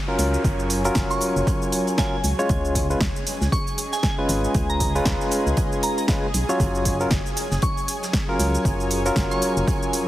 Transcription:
Already playing: ambient pad F#3 C#5 G#5, analog synth pad G#4 G#5, downlifter
0.08 tine electric piano F#3 C#4 F4 A#4
0.18 fm bass C#2, snare, closed hi-hat, open hi-hat, shaker
0.34 shaker
0.44 fm bass F#1, kick, closed hi-hat, shaker
0.60 shaker
0.70 closed hi-hat, open hi-hat, shaker
0.84 tine electric piano F#3 C#4 F4 A#4, closed hi-hat, shaker
0.95 fm bass F#1, kick, snare, closed hi-hat, shaker
1.11 synth bell C#6, snare, shaker
1.21 closed hi-hat, open hi-hat, shaker
1.36 fm bass F#1, shaker
1.47 kick, closed hi-hat, shaker
1.62 shaker
1.72 closed hi-hat, open hi-hat, shaker
1.87 closed hi-hat, shaker
1.98 tine electric piano F#3 C#4 F4 A#4, synth bell G#5, kick, snare, closed hi-hat, shaker
2.24 fm bass C#2, ambient pad C#4, closed hi-hat, open hi-hat, shaker
2.39 tine electric piano G#3 C#4 F4 C#5, ambient pad G#4 D#5, shaker
2.49 fm bass C#2, kick, closed hi-hat, shaker
2.65 shaker
2.75 kick, closed hi-hat, open hi-hat, shaker
2.90 tine electric piano G#3 C#4 F4 B4, shaker
3.01 fm bass C#2, kick, snare, closed hi-hat, shaker
3.16 shaker
3.27 snare, closed hi-hat, open hi-hat, shaker
3.41 fm bass C#2, snare, shaker
3.52 synth bell C#6, kick, closed hi-hat, shaker
3.67 closed hi-hat, shaker
3.78 closed hi-hat, open hi-hat, shaker
3.92 synth bell G#5, snare, shaker
4.03 synth bell G#5, kick, snare, closed hi-hat, shaker
4.18 tine electric piano G#3 C#4 F4 B4
4.29 fm bass G#1, snare, closed hi-hat, open hi-hat, shaker
4.44 shaker
4.54 fm bass C#2, kick, closed hi-hat, shaker
4.70 synth bell A#5, shaker
4.80 kick, closed hi-hat, open hi-hat, shaker
4.95 tine electric piano G#3 C#4 F4 B4, closed hi-hat, shaker
5.05 fm bass C#2, kick, snare, closed hi-hat, shaker
5.21 snare, shaker
5.31 closed hi-hat, open hi-hat, shaker
5.46 fm bass C#2, shaker
5.57 kick, closed hi-hat, shaker
5.72 shaker
5.83 synth bell A#5, closed hi-hat, open hi-hat, shaker
5.98 synth bell A#5, closed hi-hat, shaker
6.08 tine electric piano G#3 C#4 F4 B4, kick, snare, closed hi-hat, shaker
6.34 fm bass B1, closed hi-hat, open hi-hat, shaker
6.49 tine electric piano F#3 C#4 F4 C#5, shaker
6.60 fm bass F#1, ambient pad F#3, kick, closed hi-hat, shaker
6.74 ambient pad C#5, shaker
6.85 kick, closed hi-hat, open hi-hat, shaker
7.00 tine electric piano F#3 C#4 F4 A#4, shaker
7.11 fm bass F#1, kick, snare, closed hi-hat, shaker
7.19 ambient pad G#5
7.26 shaker
7.36 snare, closed hi-hat, open hi-hat, shaker
7.51 fm bass F#1, snare, shaker
7.62 synth bell C#6, kick, closed hi-hat, shaker
7.77 closed hi-hat, shaker
7.88 closed hi-hat, open hi-hat, shaker
8.03 snare, shaker
8.13 kick, snare, closed hi-hat, shaker
8.28 tine electric piano F#3 C#4 F4 A#4
8.39 fm bass C#2, snare, closed hi-hat, open hi-hat, shaker
8.55 shaker
8.65 fm bass F#1, kick, closed hi-hat, shaker
8.80 shaker
8.91 closed hi-hat, open hi-hat, shaker
9.05 tine electric piano F#3 C#4 F4 A#4, closed hi-hat, shaker
9.16 fm bass F#1, kick, snare, closed hi-hat, shaker
9.31 synth bell C#6, snare, shaker
9.42 closed hi-hat, open hi-hat, shaker
9.57 fm bass F#1, shaker
9.68 kick, closed hi-hat, shaker
9.83 shaker
9.93 closed hi-hat, open hi-hat, shaker

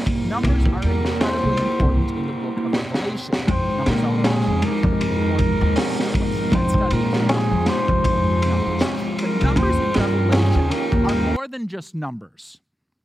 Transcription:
Already playing: ambient pad C3 G3 A#3 E4, clean electric guitar A#3 E4 G4
0.06 kick, ride
0.44 upright bass C2, clean electric guitar A#3 E4 G4, kick, ride
0.66 kick
0.82 upright bass E2, ride
0.87 muted trumpet A#4
1.05 snare
1.21 muted trumpet C5, snare, ride, tabla na
1.43 upright bass C2
1.57 clean electric guitar A#3 E4 G4, ride
1.80 upright bass C2, kick
2.57 clean electric guitar A#3 E4 G4
2.73 snare
2.94 snare
3.33 snare
3.47 upright bass F2, ambient pad F3 G#3 C4 D#4, clean electric guitar G#3 D#4 G5, muted trumpet C5, kick, ride
3.86 upright bass A#2, muted trumpet A#4, snare, ride
4.24 muted trumpet G#4, snare, ride, tabla na
4.47 upright bass F2
4.62 clean electric guitar G#3 D#4 G4, muted trumpet A#4, ride
4.83 upright bass F2, kick
5.01 ride
5.39 kick, ride
5.61 upright bass D#2
5.76 snare, open hi-hat, tabla na
5.99 snare
6.14 muted trumpet A#4, kick, ride
6.52 upright bass F2, clean electric guitar G#3 D#4 G5, ambient pad F4, muted trumpet C5, kick, ride
6.74 kick
6.90 upright bass A#2, muted trumpet A#4, ride
7.13 snare
7.29 muted trumpet G#4, snare, ride, tabla na
7.51 upright bass F2
7.66 clean electric guitar G#3 D#4 G4, muted trumpet C5, snare, ride
7.88 upright bass F2, kick
8.04 kick, ride
8.42 ride
8.65 upright bass F2
8.81 snare, ride, tabla na
9.19 muted trumpet A#4, ride
9.41 upright bass C2, ride
9.56 upright bass D#2, ambient pad D#3 A#3 C#4 G5, clean electric guitar C#4 F4 G5, muted trumpet C5, kick, ride
9.94 upright bass G2, muted trumpet A#4, snare, ride
10.32 muted trumpet G#4, snare, ride, tabla na
10.55 upright bass D#2
10.70 clean electric guitar C#4 F4 G4, muted trumpet A#4, ride
10.92 upright bass D#2, kick
11.09 ride

